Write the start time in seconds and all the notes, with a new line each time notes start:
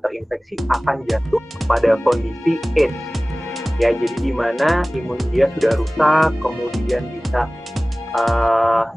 0.58 G#3 C4 C#4 F4, kick, closed hi-hat
0.74 closed hi-hat
0.84 high conga
1.04 A#4
1.10 kick, closed hi-hat
1.25 high conga
1.51 G#5, closed hi-hat
1.61 kick, closed hi-hat
1.77 closed hi-hat
1.86 G#3 C4 C#4 F4
2.12 G#3 C4 C#4 F4, kick, closed hi-hat
2.63 F#3 A#3 C4 F4, kick, closed hi-hat
2.76 F#3, closed hi-hat
2.89 high conga
3.15 F5, kick, closed hi-hat
3.30 high conga
3.56 closed hi-hat
3.66 kick, closed hi-hat
3.82 closed hi-hat
3.92 F#3 A#3 C4 F4
4.07 closed hi-hat
4.17 F#3 A#3 C4 F4, kick, closed hi-hat
4.59 closed hi-hat
4.68 G#3 C4 D#4 F4, kick, closed hi-hat
4.84 closed hi-hat
4.94 high conga
5.01 C5
5.20 kick, closed hi-hat
5.35 high conga
5.42 D#5
5.61 closed hi-hat
5.71 kick, closed hi-hat
5.87 closed hi-hat
5.97 G#3 C4 D#4 F4
6.22 G#3 C4 D#4 F4, kick, closed hi-hat
6.74 F#3 G#3 A#3 C#4 F4, kick, closed hi-hat
6.89 closed hi-hat
6.99 high conga
7.13 A#4
7.23 G#5, kick, closed hi-hat
7.41 high conga
7.66 closed hi-hat
7.76 kick, closed hi-hat
7.92 closed hi-hat
8.18 closed hi-hat
8.27 kick, closed hi-hat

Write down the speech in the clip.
terinfeksi akan jatuh pada kondisi AIDS. Ya, jadi di mana imun dia sudah rusak, kemudian bisa uh,